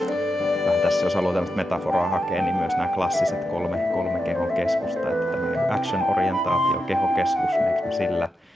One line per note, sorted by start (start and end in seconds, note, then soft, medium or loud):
0.08 0.98 G2 medium
0.08 1.62 D5 medium
0.08 1.58 D5 medium
0.39 0.53 D3 soft
0.39 0.53 G3 soft
0.39 0.53 B3 medium
0.54 0.83 D3 soft
0.54 0.84 G3 soft
0.54 0.84 B3 soft
0.85 1.15 D3 soft
0.85 1.15 G3 soft
0.85 1.15 B3 medium
1.00 1.88 G2 medium
1.31 1.44 D3 medium
1.31 1.44 G3 soft
1.31 1.45 B3 medium
1.45 1.75 D3 soft
1.45 1.76 G3 soft
1.45 1.76 B3 medium
1.77 1.91 D3 medium
1.77 1.91 G3 soft
1.77 1.91 B3 medium
1.90 2.22 G2 medium
1.90 2.03 G5 medium
2.01 2.14 A5 medium
2.07 2.21 D3 soft
2.07 2.21 G3 soft
2.07 2.21 B3 soft
2.12 2.24 G5 medium
2.22 2.47 D3 soft
2.22 2.47 G3 soft
2.22 2.47 B3 soft
2.22 2.36 A5 medium
2.36 2.67 D2 medium
2.36 2.66 G5 medium
2.53 2.66 D3 soft
2.53 2.67 G3 soft
2.53 2.67 B3 medium
2.67 2.92 D3 soft
2.67 2.93 G3 soft
2.67 2.93 B3 soft
2.67 2.84 F#5 medium
2.83 3.13 G2 medium
2.83 2.98 G5 medium
2.99 3.12 D3 soft
2.99 3.13 G3 soft
2.99 3.13 B3 soft
2.99 3.15 G5 medium
3.14 3.38 D3 medium
3.14 3.39 G3 soft
3.14 3.39 B3 medium
3.14 3.29 E5 medium
3.28 3.58 D2 medium
3.28 3.59 D5 medium
3.44 3.58 D3 soft
3.44 3.58 G3 soft
3.44 3.58 B3 soft
3.59 3.71 D3 soft
3.59 3.71 G3 soft
3.59 3.71 B3 soft
3.59 3.75 D5 medium
3.74 4.04 A2 medium
3.74 4.04 E5 medium
3.90 4.03 A3 soft
3.90 4.03 B3 soft
3.90 4.04 C4 soft
4.04 4.29 A3 soft
4.04 4.30 B3 soft
4.04 4.30 C4 soft
4.04 4.20 E5 medium
4.19 4.49 E2 medium
4.19 4.37 D5 medium
4.35 4.48 A3 soft
4.35 4.49 B3 soft
4.35 4.49 C4 soft
4.35 4.51 C5 medium
4.50 4.75 A3 soft
4.50 4.75 B3 soft
4.50 4.76 C4 soft
4.50 4.64 E5 medium
4.64 4.95 A2 soft
4.64 4.80 E5 medium
4.81 4.94 A3 soft
4.81 4.95 B3 soft
4.81 4.95 C4 soft
4.81 4.98 D5 medium
4.96 5.21 A3 soft
4.96 5.21 B3 soft
4.96 5.21 C4 medium
4.96 5.11 C5 medium
5.10 5.41 E2 medium
5.10 5.57 B4 medium
5.27 5.40 A3 soft
5.27 5.41 B3 soft
5.27 5.41 C4 soft
5.42 5.54 A3 soft
5.42 5.54 B3 soft
5.42 5.54 C4 soft
5.55 5.87 C3 medium
5.55 5.72 E5 medium
5.72 5.87 C4 soft
5.72 5.87 D4 soft
5.72 5.88 E4 soft
5.72 5.86 G5 medium
5.86 6.13 C4 soft
5.86 6.13 D4 soft
5.86 6.13 E4 soft
5.86 6.02 A5 medium
6.01 6.32 G2 medium
6.01 6.31 G5 medium
6.19 6.32 C4 soft
6.19 6.32 D4 soft
6.19 6.33 E4 medium
6.32 6.58 C4 soft
6.32 6.58 D4 soft
6.32 6.59 E4 soft
6.32 6.45 B5 medium
6.46 6.78 C3 medium
6.46 6.71 C6 loud
6.64 6.77 C4 soft
6.64 6.77 D4 soft
6.64 6.78 E4 medium
6.79 7.03 C4 soft
6.79 7.04 D4 soft
6.79 7.04 E4 medium
6.92 7.24 G2 medium
6.92 7.38 G5 medium
7.10 7.22 C4 soft
7.10 7.23 D4 soft
7.10 7.23 E4 soft
7.24 7.36 C4 soft
7.24 7.36 D4 soft
7.24 7.36 E4 soft
7.36 7.68 D3 medium
7.36 7.54 F#5 medium
7.52 7.67 A3 soft
7.52 7.68 D4 soft
7.52 7.68 F#4 soft
7.52 7.81 E5 medium
7.69 7.94 A3 soft
7.69 7.94 D4 soft
7.69 7.94 F#4 soft
7.82 8.14 A2 soft
7.82 8.12 D5 medium
8.00 8.12 A3 soft
8.00 8.13 D4 soft
8.00 8.13 F#4 medium
8.12 8.26 A3 soft
8.12 8.26 D4 soft
8.12 8.26 F#4 soft
8.12 8.26 D5 medium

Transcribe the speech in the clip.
vähän tässä, jos haluaa tämmöistä metaforaa hakea, niin myös nämä klassiset kolme, kolme kehon keskusta, että tämmöinen niin action-orientaatio, kehokeskus, meneekö mä sillä,